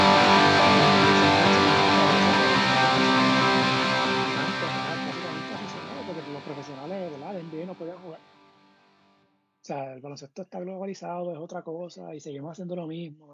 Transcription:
0.00 0.14 G2 medium
0.00 0.16 D3 medium
0.00 0.17 G3 medium
0.16 0.36 G2 medium
0.16 0.37 D3 medium
0.16 0.38 G3 medium
0.38 0.57 G2 medium
0.38 0.58 D3 medium
0.38 0.60 G3 medium
0.58 0.78 G2 medium
0.58 0.79 D3 medium
0.58 0.81 G3 medium
0.80 1.01 G2 medium
0.80 1.02 D3 medium
0.80 1.03 G3 medium
1.02 1.22 G2 medium
1.02 1.23 D3 medium
1.02 1.23 G3 medium
1.23 1.43 G2 medium
1.23 1.44 D3 medium
1.23 1.45 G3 medium
1.44 1.65 G2 medium
1.44 1.66 D3 medium
1.44 1.67 G3 medium
1.67 1.87 G2 medium
1.67 1.88 D3 medium
1.67 1.90 G3 medium
1.88 2.09 G2 medium
1.88 2.10 D3 medium
1.88 2.11 G3 medium
2.10 2.31 G2 medium
2.10 2.31 D3 medium
2.10 2.33 G3 medium
2.32 2.53 C3 medium
2.32 2.54 G3 medium
2.32 2.55 C4 loud
2.54 2.74 C3 medium
2.54 2.75 G3 medium
2.54 2.76 C4 medium
2.75 2.95 C3 medium
2.75 2.97 G3 medium
2.75 2.97 C4 medium
2.96 3.17 C3 medium
2.96 3.19 G3 medium
2.96 3.19 C4 medium
3.18 3.39 C3 medium
3.18 3.41 G3 medium
3.18 3.41 C4 medium
3.41 3.61 C3 medium
3.41 3.62 G3 medium
3.41 3.62 C4 medium
3.62 3.82 C3 medium
3.62 3.84 G3 medium
3.62 3.83 C4 medium
3.83 4.03 C3 medium
3.83 4.05 G3 medium
3.83 4.05 C4 medium
4.04 4.24 C3 medium
4.04 4.25 G3 medium
4.04 4.25 C4 medium
4.25 4.45 C3 medium
4.25 4.47 G3 medium
4.25 4.47 C4 medium
4.47 4.66 C3 medium
4.47 4.68 G3 medium
4.47 4.67 C4 medium
4.68 4.88 C3 medium
4.68 4.89 G3 medium
4.68 4.89 C4 medium
4.89 5.10 C3 medium
4.89 5.11 G3 loud
4.89 5.11 C4 medium
5.11 5.31 C3 medium
5.11 5.32 G3 medium
5.11 5.32 C4 medium
5.32 5.53 C3 medium
5.32 5.55 G3 medium
5.32 5.54 C4 medium
5.54 5.76 G2 medium
5.54 5.75 D3 medium
5.54 5.77 G3 loud
5.76 5.97 G2 medium
5.76 5.97 D3 loud
5.76 5.98 G3 medium
5.97 6.19 G2 medium
5.97 6.19 D3 medium
5.97 6.20 G3 medium
6.19 6.41 G2 medium
6.19 6.41 D3 medium
6.19 6.42 G3 medium
6.41 6.62 G2 medium
6.41 6.62 D3 medium
6.41 6.64 G3 medium
6.63 6.85 G2 medium
6.63 6.85 D3 medium
6.63 6.86 G3 loud
6.85 7.07 G2 medium
6.85 7.06 D3 medium
6.85 7.08 G3 medium
7.07 7.28 G2 medium
7.07 7.28 D3 medium
7.07 7.29 G3 medium
7.29 7.49 G2 medium
7.29 7.49 D3 medium
7.29 7.50 G3 medium
7.50 7.70 G2 medium
7.50 7.71 D3 medium
7.50 7.71 G3 medium
7.71 7.91 G2 medium
7.71 7.91 D3 medium
7.71 7.92 G3 medium
7.92 8.12 G2 medium
7.92 8.13 D3 medium
7.92 8.13 G3 medium
8.13 8.32 G2 medium
8.13 8.33 D3 medium
8.13 8.34 G3 medium
8.33 8.55 G2 medium
8.33 8.56 D3 medium
8.33 8.56 G3 loud
8.56 8.76 G2 medium
8.56 8.77 D3 medium
8.56 8.78 G3 medium
8.78 8.98 G2 medium
8.78 8.99 D3 medium
8.78 9.00 G3 medium
9.00 9.20 G2 medium
9.00 9.20 D3 medium
9.00 9.20 G3 medium

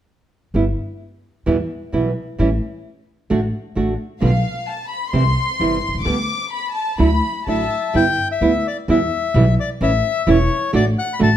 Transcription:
0.54 0.73 G1 medium
0.54 0.63 G3 soft
0.54 0.63 B3 soft
0.54 0.64 E4 medium
1.46 1.66 E2 medium
1.46 1.56 B2 medium
1.46 1.56 E3 soft
1.46 1.56 G3 medium
1.46 1.56 B3 medium
1.46 1.56 E4 medium
1.92 2.12 B1 soft
1.92 2.10 B2 soft
1.92 2.10 E3 soft
1.92 2.10 G3 soft
1.92 2.10 B3 soft
1.92 2.10 E4 soft
2.39 2.58 A1 medium
2.39 2.48 E3 medium
2.39 2.48 G3 medium
2.39 2.48 C#4 medium
2.39 2.48 E4 medium
3.30 3.50 A1 medium
3.30 3.39 D3 medium
3.30 3.39 A3 medium
3.30 3.39 D4 medium
3.30 3.39 F#4 medium
3.75 3.95 A1 soft
3.75 3.92 D3 soft
3.75 3.93 A3 soft
3.75 3.93 D4 soft
3.75 3.93 F#4 soft
4.20 4.41 B1 medium
4.20 4.30 B2 medium
4.20 4.30 D3 medium
4.20 4.30 G3 medium
4.20 4.30 B3 medium
4.20 4.31 F4 medium
4.20 4.64 F5 medium
4.67 4.90 A5 medium
4.89 5.11 B5 medium
5.12 5.33 C2 medium
5.12 5.22 C3 medium
5.12 5.22 E3 medium
5.12 5.22 G3 medium
5.12 5.22 C4 medium
5.12 5.23 E4 medium
5.12 6.01 C6 medium
5.60 5.79 G1 soft
5.60 5.76 C3 soft
5.60 5.77 E3 soft
5.60 5.77 G3 soft
5.60 5.77 C4 soft
5.60 5.77 E4 soft
5.88 5.94 B1 soft
5.94 5.99 C2 soft
6.00 6.05 C#2 soft
6.04 6.25 D2 medium
6.04 6.14 D3 medium
6.04 6.15 G3 medium
6.04 6.15 B3 medium
6.04 6.15 G4 medium
6.04 6.52 D6 medium
6.53 6.74 B5 medium
6.75 6.97 A5 medium
6.98 7.19 D2 medium
6.98 7.08 D3 medium
6.98 7.08 F#3 medium
6.98 7.08 A3 medium
6.98 7.08 D4 medium
6.98 7.09 E4 medium
6.98 7.44 B5 medium
7.47 7.67 A1 soft
7.47 7.64 D3 soft
7.47 7.64 F#3 soft
7.47 7.65 A3 soft
7.47 7.65 D4 soft
7.47 7.65 E4 soft
7.47 7.97 E5 medium
7.47 7.91 A5 soft
7.94 8.14 G1 medium
7.94 8.03 G3 medium
7.94 8.04 B3 medium
7.94 8.04 E4 medium
7.94 8.28 G5 medium
8.32 8.67 E5 medium
8.41 8.61 D2 medium
8.41 8.51 G3 medium
8.41 8.51 B3 medium
8.41 8.51 E4 medium
8.67 8.77 D5 medium
8.88 9.08 E2 medium
8.88 8.97 B2 medium
8.88 8.97 E3 medium
8.88 8.98 G3 medium
8.88 8.98 B3 medium
8.88 8.98 E4 medium
8.88 9.55 E5 medium
9.34 9.54 B1 medium
9.34 9.44 B2 medium
9.34 9.44 E3 medium
9.34 9.44 G3 medium
9.34 9.44 B3 medium
9.34 9.44 E4 medium
9.60 9.70 D5 medium
9.81 10.00 A1 medium
9.81 9.90 E3 medium
9.81 9.90 G3 medium
9.81 9.90 C#4 medium
9.81 9.90 E4 medium
9.81 10.29 E5 medium
10.27 10.46 E1 medium
10.27 10.36 E3 medium
10.27 10.36 G3 medium
10.27 10.36 C#4 medium
10.27 10.36 E4 medium
10.27 10.71 C#5 medium
10.73 10.93 A1 medium
10.73 10.82 D3 medium
10.73 10.82 A3 medium
10.73 10.82 D4 medium
10.73 10.83 F#4 medium
10.73 10.85 D5 medium
10.99 11.14 F#5 medium
11.13 11.20 B5 medium
11.19 11.37 A1 medium
11.19 11.28 D3 medium
11.19 11.28 A3 medium
11.19 11.29 D4 medium
11.19 11.29 F#4 medium
11.19 11.37 A5 medium

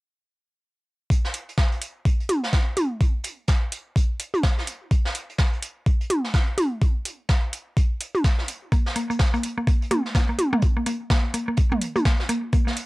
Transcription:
1.10 kick loud
1.10 closed hi-hat medium
1.25 snare soft
1.34 closed hi-hat medium
1.49 closed hi-hat soft
1.58 kick loud
1.58 snare medium
1.58 closed hi-hat medium
1.72 closed hi-hat soft
1.82 closed hi-hat medium
2.05 kick loud
2.05 closed hi-hat medium
2.20 closed hi-hat soft
2.29 closed hi-hat medium
2.29 high tom medium
2.44 snare soft
2.53 kick loud
2.53 snare loud
2.53 closed hi-hat medium
2.77 closed hi-hat medium
2.77 high tom medium
3.01 kick loud
3.01 closed hi-hat medium
3.24 closed hi-hat medium
3.48 kick loud
3.48 snare loud
3.48 closed hi-hat medium
3.72 closed hi-hat medium
3.96 kick loud
3.96 closed hi-hat medium
4.19 closed hi-hat medium
4.34 closed hi-hat soft
4.34 high tom medium
4.43 kick loud
4.43 snare loud
4.43 closed hi-hat medium
4.58 snare soft
4.67 closed hi-hat medium
4.91 kick loud
4.91 closed hi-hat medium
5.05 snare medium
5.15 closed hi-hat medium
5.29 closed hi-hat soft
5.38 kick loud
5.38 snare loud
5.38 closed hi-hat medium
5.53 closed hi-hat soft
5.62 closed hi-hat medium
5.86 kick loud
5.86 closed hi-hat medium
6.00 closed hi-hat soft
6.10 closed hi-hat medium
6.10 high tom medium
6.24 snare soft
6.34 kick loud
6.34 snare loud
6.34 closed hi-hat medium
6.58 closed hi-hat medium
6.58 high tom medium
6.81 kick loud
6.81 closed hi-hat medium
7.05 closed hi-hat medium
7.29 kick loud
7.29 snare loud
7.29 closed hi-hat medium
7.53 closed hi-hat medium
7.77 kick loud
7.77 closed hi-hat medium
8.01 closed hi-hat medium
8.15 closed hi-hat soft
8.15 high tom medium
8.24 kick loud
8.24 snare loud
8.24 closed hi-hat medium
8.39 snare soft
8.48 closed hi-hat medium
8.72 8.76 A#3 medium
8.72 kick loud
8.72 closed hi-hat medium
8.86 snare soft
8.96 9.00 A#3 medium
8.96 closed hi-hat medium
9.10 9.12 A#3 medium
9.10 closed hi-hat soft
9.19 kick loud
9.19 snare loud
9.19 closed hi-hat medium
9.34 9.37 A#3 loud
9.34 closed hi-hat soft
9.43 closed hi-hat medium
9.58 9.61 A#3 medium
9.67 9.70 A#3 medium
9.67 kick loud
9.67 closed hi-hat medium
9.82 closed hi-hat soft
9.91 9.95 A#3 loud
9.91 closed hi-hat medium
9.91 high tom medium
10.06 snare soft
10.15 10.19 A#3 medium
10.15 kick loud
10.15 snare loud
10.15 closed hi-hat medium
10.29 10.31 A#3 medium
10.39 closed hi-hat medium
10.39 high tom medium
10.53 10.56 A#3 loud
10.53 mid tom medium
10.62 kick loud
10.62 closed hi-hat medium
10.77 10.80 A#3 medium
10.86 10.89 A#3 medium
10.86 closed hi-hat medium
11.10 11.15 A#3 loud
11.10 kick loud
11.10 snare loud
11.10 closed hi-hat medium
11.34 11.38 A#3 medium
11.34 closed hi-hat medium
11.48 11.50 A#3 medium
11.57 kick loud
11.57 closed hi-hat medium
11.72 11.75 A#3 loud
11.72 mid tom medium
11.81 closed hi-hat medium
11.96 11.99 A#3 medium
11.96 closed hi-hat soft
11.96 high tom soft
12.05 12.08 A#3 medium
12.05 kick loud
12.05 snare loud
12.05 closed hi-hat medium
12.20 snare soft
12.29 12.34 A#3 loud
12.29 closed hi-hat medium
12.53 12.57 A#3 medium
12.53 kick loud
12.53 closed hi-hat medium
12.67 12.69 A#3 medium
12.67 snare soft
12.76 closed hi-hat medium

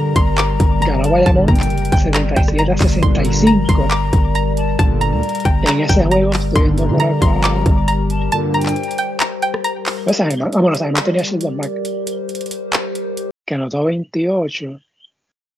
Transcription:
0.00 0.14 D3 loud
0.00 6.52 G3 medium
0.00 6.51 G4 medium
0.00 2.99 A#4 medium
0.00 6.51 D5 medium
0.00 0.11 A#5 medium
0.00 1.00 A#5 medium
0.16 0.58 G1 loud
0.16 0.34 C6 medium
0.16 kick medium
0.16 closed hi-hat medium
0.38 0.79 D6 medium
0.38 clap loud
0.38 closed hi-hat medium
0.60 1.23 G1 loud
0.60 kick medium
0.60 closed hi-hat medium
0.82 1.23 A#5 medium
0.82 closed hi-hat medium
1.04 1.25 A5 medium
1.04 closed hi-hat medium
1.26 1.47 G1 loud
1.26 1.68 G2 loud
1.26 1.68 A#2 medium
1.26 1.68 D3 loud
1.26 1.44 A5 loud
1.26 kick loud
1.26 closed hi-hat medium
1.48 1.72 G1 loud
1.48 2.10 G5 loud
1.48 1.90 A#5 medium
1.48 kick loud
1.48 closed hi-hat medium
1.55 closed hi-hat medium
1.60 clap medium
1.60 closed hi-hat medium
1.70 1.91 F#1 loud
1.70 closed hi-hat soft
1.78 closed hi-hat medium
1.85 closed hi-hat medium
1.92 2.35 G1 loud
1.92 2.10 G5 medium
1.92 kick medium
1.92 closed hi-hat medium
2.14 2.32 A#5 medium
2.14 clap loud
2.14 closed hi-hat medium
2.36 2.79 G1 loud
2.36 2.54 G5 medium
2.36 kick medium
2.36 closed hi-hat medium
2.48 cross-stick loud
2.59 3.00 A#5 medium
2.59 closed hi-hat medium
2.80 3.02 G1 loud
2.80 kick medium
2.80 clap medium
2.80 open hi-hat medium
3.02 3.66 G1 loud
3.02 3.44 G2 loud
3.02 3.44 A#2 loud
3.02 3.44 D3 loud
3.02 10.04 A#4 medium
3.02 3.44 C6 loud
3.02 kick loud
3.02 closed hi-hat medium
3.25 4.53 A#5 loud
3.25 closed hi-hat medium
3.47 3.64 A#5 medium
3.47 closed hi-hat medium
3.69 4.11 G1 loud
3.69 3.87 C6 medium
3.69 kick medium
3.69 closed hi-hat medium
3.91 4.32 D6 medium
3.91 clap loud
3.91 closed hi-hat medium
4.13 4.76 G1 loud
4.13 kick medium
4.13 closed hi-hat medium
4.35 4.77 A#5 medium
4.35 closed hi-hat medium
4.57 4.78 A5 medium
4.57 closed hi-hat medium
4.79 5.14 G1 loud
4.79 5.21 G2 loud
4.79 5.21 A#2 loud
4.79 5.21 D3 loud
4.79 4.97 A5 medium
4.79 kick loud
4.79 closed hi-hat medium
5.01 5.43 A#5 medium
5.01 6.07 A#5 loud
5.01 closed hi-hat medium
5.13 5.23 D2 loud
5.23 closed hi-hat medium
5.29 closed hi-hat medium
5.35 closed hi-hat medium
5.40 closed hi-hat medium
5.45 5.66 G1 loud
5.45 5.63 G5 medium
5.45 kick medium
5.45 closed hi-hat medium
5.67 5.85 A#5 medium
5.67 clap loud
5.67 closed hi-hat medium
5.89 6.53 G1 loud
5.89 6.07 G5 medium
5.89 kick medium
5.89 closed hi-hat medium
6.11 6.53 A#5 medium
6.11 closed hi-hat medium
6.33 clap medium
6.33 open hi-hat medium
6.55 6.91 G1 loud
6.55 6.97 G2 loud
6.55 6.97 A#2 loud
6.55 6.97 D3 loud
6.55 10.05 G3 medium
6.55 10.05 G4 medium
6.55 8.30 D5 medium
6.55 6.97 C6 loud
6.55 kick loud
6.55 closed hi-hat medium
6.78 8.06 A#5 medium
6.78 closed hi-hat medium
6.89 7.20 D3 loud
7.00 7.17 A#5 medium
7.00 closed hi-hat medium
7.22 7.64 G1 loud
7.22 7.39 C6 medium
7.22 kick medium
7.22 closed hi-hat medium
7.44 7.85 D6 medium
7.44 clap loud
7.44 closed hi-hat medium
7.66 8.29 G1 loud
7.66 kick medium
7.66 closed hi-hat medium
7.88 8.29 A#5 medium
7.88 closed hi-hat medium
8.10 8.31 A5 medium
8.10 closed hi-hat medium
8.32 8.74 G2 loud
8.32 8.74 A#2 medium
8.32 8.74 D3 loud
8.32 10.07 C5 medium
8.32 8.50 A5 loud
8.32 closed hi-hat medium
8.54 9.16 G5 medium
8.54 8.96 A#5 medium
8.54 closed hi-hat medium
8.61 closed hi-hat medium
8.66 clap medium
8.66 closed hi-hat medium
8.76 closed hi-hat soft
8.84 closed hi-hat medium
8.91 closed hi-hat medium
8.98 9.16 G5 medium
8.98 closed hi-hat medium
9.20 9.38 A#5 medium
9.20 clap loud
9.20 closed hi-hat medium
9.42 9.60 G5 medium
9.42 closed hi-hat medium
9.54 cross-stick loud
9.64 10.06 A#5 medium
9.64 closed hi-hat medium
9.86 clap medium
9.86 open hi-hat medium
10.08 13.31 G3 medium
10.08 13.31 G4 medium
10.08 13.31 A#4 medium
10.08 11.83 D5 medium
10.08 closed hi-hat medium
10.31 closed hi-hat medium
10.53 closed hi-hat medium
10.75 closed hi-hat medium
10.97 clap loud
10.97 closed hi-hat medium
11.19 closed hi-hat medium
11.41 closed hi-hat medium
11.63 closed hi-hat medium
11.85 13.31 C5 medium
11.85 closed hi-hat medium
12.07 closed hi-hat medium
12.29 closed hi-hat medium
12.35 closed hi-hat medium
12.41 closed hi-hat medium
12.46 closed hi-hat medium
12.51 closed hi-hat medium
12.73 clap loud
12.73 closed hi-hat medium
12.95 closed hi-hat medium
13.17 closed hi-hat medium

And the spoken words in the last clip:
Ganó Bayamón 77 a 65. En ese juego estoy viendo por acá. Pues ah, bueno, San tenía Sheldon Mac, que anotó 28